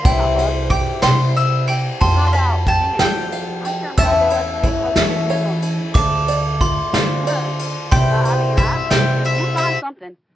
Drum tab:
RD |xxxxxx|xxxxxx|xxxxxx|xxxxxx|
SD |---o--|---o--|---o--|---o--|
BD |o-o---|o-o---|o-o---|o-o---|

RD |xxxxxx|
SD |---o--|
BD |o-o---|